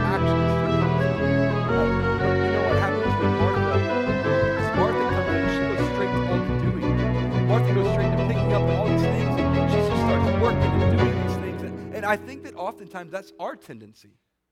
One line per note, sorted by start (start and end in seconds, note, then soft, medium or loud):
0.00 0.10 E1 medium
0.00 0.10 E2 medium
0.00 0.16 G3 medium
0.00 0.16 B3 soft
0.00 0.15 D4 medium
0.00 0.15 G4 medium
0.00 0.16 G4 soft
0.00 0.15 E5 soft
0.15 0.61 E1 medium
0.15 0.60 E2 medium
0.15 0.66 E3 medium
0.15 0.68 E4 medium
0.15 0.66 E4 medium
0.15 0.33 E4 soft
0.15 1.16 G4 medium
0.15 0.32 B4 soft
0.32 0.49 B3 soft
0.32 0.49 G4 soft
0.32 0.48 E5 soft
0.48 0.66 E4 soft
0.48 0.66 B4 soft
0.65 1.12 E1 medium
0.65 1.12 E2 medium
0.65 0.84 E4 medium
0.65 0.83 E4 soft
0.65 0.83 G#4 soft
0.65 0.82 E5 soft
0.65 0.84 E5 medium
0.65 0.83 E5 medium
0.82 1.00 B3 medium
0.82 1.00 E4 soft
0.82 1.00 G#4 soft
0.82 0.99 B4 medium
0.82 1.00 B4 medium
0.82 1.00 C#5 soft
0.99 1.15 C#4 medium
0.99 1.17 E4 soft
0.99 1.17 G#4 soft
0.99 1.08 C#5 medium
0.99 1.16 C#5 soft
0.99 1.17 E5 soft
1.16 1.63 E1 medium
1.16 1.62 E2 medium
1.16 1.50 C#4 medium
1.16 1.35 E4 soft
1.16 1.70 G#4 medium
1.16 1.35 G#4 soft
1.16 1.34 C#5 soft
1.16 1.51 C#5 medium
1.16 1.53 C#5 medium
1.34 1.51 E4 soft
1.34 1.51 G#4 soft
1.34 1.50 E5 soft
1.50 1.68 G#3 medium
1.50 1.69 E4 soft
1.50 1.68 G#4 medium
1.50 1.70 G#4 medium
1.50 1.69 G#4 soft
1.50 1.68 C#5 soft
1.68 2.14 F#1 medium
1.68 2.13 F#2 medium
1.68 2.01 A#3 medium
1.68 1.85 C#4 soft
1.68 2.20 F#4 medium
1.68 2.01 A#4 medium
1.68 1.84 A#4 soft
1.68 2.01 A#4 medium
1.68 1.84 F#5 soft
1.85 2.03 F#4 soft
1.85 2.02 C#5 soft
1.85 2.03 C#5 soft
2.02 2.10 A#3 medium
2.02 2.19 C#4 soft
2.02 2.18 A#4 medium
2.02 2.19 A#4 medium
2.02 2.19 A#4 soft
2.02 2.19 F#5 soft
2.18 2.65 F#1 medium
2.18 2.64 F#2 medium
2.18 2.69 F#3 medium
2.18 2.68 F#4 medium
2.18 2.69 F#4 medium
2.18 2.37 F#4 soft
2.18 2.72 A#4 medium
2.18 2.37 C#5 soft
2.36 2.52 C#4 soft
2.36 2.52 A#4 soft
2.36 2.52 F#5 soft
2.53 2.70 F#4 medium
2.53 2.71 C#5 soft
2.68 2.78 G1 medium
2.68 2.77 G2 medium
2.68 2.77 D4 medium
2.68 2.86 D4 medium
2.68 2.86 A4 medium
2.68 3.19 B4 medium
2.68 3.68 B4 soft
2.68 2.86 D5 medium
2.86 3.04 A3 medium
2.86 2.94 A4 medium
2.86 3.04 A4 medium
3.03 3.12 G1 soft
3.03 3.11 G2 soft
3.03 3.12 B3 medium
3.03 3.11 G4 soft
3.03 3.11 A4 soft
3.03 3.20 B4 medium
3.20 3.29 G1 medium
3.20 3.28 G2 medium
3.20 3.55 B3 medium
3.20 3.37 D4 medium
3.20 3.75 G4 medium
3.20 3.37 A4 medium
3.20 3.56 B4 medium
3.20 3.54 B4 medium
3.38 3.46 G1 soft
3.38 3.45 G2 soft
3.38 3.46 A4 soft
3.55 3.62 G1 soft
3.55 3.62 G2 soft
3.55 3.73 G3 medium
3.55 3.71 G4 medium
3.55 3.62 G4 medium
3.55 3.73 G4 medium
3.55 3.62 A4 medium
3.71 3.79 G1 medium
3.71 3.79 G2 medium
3.71 3.90 E4 medium
3.71 3.89 G4 medium
3.71 3.88 A4 medium
3.71 4.23 C5 medium
3.71 3.79 E5 medium
3.71 3.89 E5 medium
3.71 4.75 E5 soft
3.89 4.07 B3 medium
3.89 4.06 B4 medium
3.89 3.97 B4 medium
4.07 4.14 G1 soft
4.07 4.13 G2 soft
4.07 4.24 C4 medium
4.07 4.14 A4 medium
4.07 4.22 C5 medium
4.07 4.23 C5 medium
4.23 4.31 G1 medium
4.23 4.30 G2 medium
4.23 4.58 C4 medium
4.23 4.60 E4 medium
4.23 4.40 G4 medium
4.23 4.40 A4 medium
4.23 4.58 C5 medium
4.23 4.57 C5 medium
4.41 4.48 G1 soft
4.41 4.48 G2 soft
4.41 4.48 A4 soft
4.41 4.48 C5 soft
4.57 4.65 G1 soft
4.57 4.65 G2 soft
4.57 4.76 A3 medium
4.57 4.76 A4 medium
4.57 4.74 A4 medium
4.57 4.65 A4 soft
4.74 4.82 F#1 medium
4.74 4.82 F#2 medium
4.74 4.91 D4 medium
4.74 4.93 D4 medium
4.74 4.91 F#4 medium
4.74 5.08 F#4 medium
4.74 4.91 D5 medium
4.74 4.92 D5 medium
4.74 5.26 F#5 soft
4.91 5.09 B3 medium
4.91 5.11 B4 medium
4.91 5.10 B4 medium
5.09 5.16 F#1 soft
5.09 5.16 F#2 soft
5.09 5.27 C#4 medium
5.09 5.16 F#4 soft
5.09 5.26 C#5 medium
5.09 5.25 C#5 medium
5.26 5.34 F#1 medium
5.26 5.33 F#2 medium
5.26 5.65 C#4 medium
5.26 5.42 E4 medium
5.26 5.42 F#4 medium
5.26 5.75 A#4 medium
5.26 5.59 C#5 medium
5.26 5.78 C#5 medium
5.26 5.79 E5 soft
5.44 5.51 F#1 soft
5.44 5.51 F#2 soft
5.44 5.51 F#4 soft
5.44 5.51 A#4 soft
5.61 5.68 F#1 soft
5.61 5.68 F#2 soft
5.61 5.68 F#4 soft
5.77 5.86 B1 medium
5.77 5.85 B2 medium
5.77 5.85 B2 soft
5.77 6.30 B3 medium
5.77 5.94 D4 soft
5.77 5.94 F#4 soft
5.77 6.55 B4 medium
5.77 6.31 B4 soft
5.77 6.27 B4 soft
5.77 6.65 D5 soft
5.86 5.93 B2 soft
5.94 6.00 B2 soft
6.01 6.09 B2 soft
6.10 6.15 B2 soft
6.10 6.20 B2 soft
6.14 6.21 B1 soft
6.14 6.23 B2 soft
6.14 6.21 F#4 soft
6.24 6.31 B2 soft
6.30 6.38 B1 soft
6.30 6.38 B2 soft
6.30 6.47 D4 soft
6.30 6.47 F#4 soft
6.39 6.45 B2 soft
6.46 6.55 B1 soft
6.46 6.53 B2 medium
6.46 6.55 B2 soft
6.46 6.55 F#4 soft
6.46 6.55 B4 soft
6.54 6.61 B2 medium
6.62 6.73 B1 soft
6.62 6.69 B2 medium
6.62 6.72 B2 soft
6.62 6.72 F#4 soft
6.70 6.77 B2 medium
6.82 7.28 B1 medium
6.82 7.28 B2 medium
6.82 6.90 D4 medium
6.82 6.89 F#4 soft
6.82 6.89 B4 soft
6.82 6.90 D5 soft
6.97 7.07 A3 medium
6.97 7.06 F#4 soft
6.97 7.05 B4 soft
6.97 7.06 D5 soft
7.14 7.33 B3 medium
7.14 7.23 F#4 soft
7.14 7.21 B4 soft
7.14 7.24 D5 soft
7.31 7.79 B1 medium
7.31 7.79 B2 medium
7.31 7.67 B3 medium
7.31 7.40 F#4 soft
7.31 7.38 B4 medium
7.31 7.41 D5 soft
7.48 7.57 F#4 soft
7.48 7.56 B4 soft
7.48 7.58 D5 soft
7.64 7.75 F#4 soft
7.64 7.72 B4 soft
7.64 7.74 D5 soft
7.68 7.85 G3 medium
7.81 8.30 E1 medium
7.81 7.91 G4 medium
7.81 7.89 B4 soft
7.81 7.92 E5 soft
7.86 8.30 E2 medium
7.86 8.19 A3 medium
7.99 8.09 G4 soft
7.99 8.07 B4 soft
7.99 8.09 E5 soft
8.17 8.27 G3 medium
8.17 8.25 G4 soft
8.17 8.24 B4 medium
8.17 8.27 E5 medium
8.34 8.81 E1 medium
8.34 8.81 E2 medium
8.34 8.86 E3 medium
8.34 8.42 G4 medium
8.34 8.41 B4 medium
8.34 8.43 E5 medium
8.49 8.59 G4 medium
8.49 8.57 B4 medium
8.54 8.60 E5 medium
8.67 8.76 G4 medium
8.67 8.74 B4 medium
8.67 8.77 E5 medium
8.85 9.32 E1 medium
8.85 9.32 E2 medium
8.85 9.03 E4 loud
8.85 8.93 G#4 medium
8.85 8.92 C#5 medium
8.85 8.94 E5 medium
9.03 9.11 B3 loud
9.03 9.10 G#4 medium
9.03 9.10 C#5 medium
9.03 9.11 E5 medium
9.19 9.36 C#4 medium
9.19 9.27 G#4 medium
9.19 9.26 C#5 medium
9.19 9.29 E5 medium
9.37 9.84 E1 medium
9.37 9.84 E2 medium
9.37 9.72 C#4 loud
9.37 9.45 G#4 medium
9.37 9.44 C#5 medium
9.37 9.45 E5 medium
9.54 9.62 G#4 medium
9.54 9.62 C#5 medium
9.54 9.61 E5 medium
9.72 9.90 G#3 loud
9.72 9.80 G#4 medium
9.72 9.80 C#5 medium
9.72 9.79 E5 medium
9.90 10.38 F#1 medium
9.90 10.37 F#2 loud
9.90 9.97 F#2 soft
9.90 10.25 A#3 loud
9.90 9.98 A#4 medium
9.90 9.97 C#5 medium
9.98 10.05 F#2 soft
10.06 10.12 F#2 soft
10.06 10.16 A#4 medium
10.06 10.15 C#5 medium
10.14 10.20 F#2 medium
10.21 10.29 F#2 medium
10.25 10.44 G3 loud
10.25 10.34 A#4 medium
10.25 10.33 C#5 medium
10.30 10.36 F#2 medium
10.37 10.43 F#2 medium
10.43 10.92 F#1 medium
10.43 10.92 F#2 medium
10.43 10.52 F#2 medium
10.43 10.98 F#3 medium
10.43 10.51 A#4 medium
10.43 10.51 C#5 medium
10.43 10.52 C#5 medium
10.53 10.60 F#2 medium
10.61 10.68 F#2 medium
10.61 10.70 A#4 medium
10.61 10.69 C#5 medium
10.61 10.70 C#5 medium
10.69 10.76 F#2 medium
10.77 10.84 F#2 medium
10.77 10.88 A#4 medium
10.77 10.87 C#5 medium
10.85 10.93 F#2 loud
10.97 11.19 B1 medium
10.97 11.19 B2 loud
10.97 11.15 B2 loud
10.97 11.13 B3 loud
10.97 11.19 F#4 medium
10.97 11.19 B4 medium
10.97 11.18 D5 medium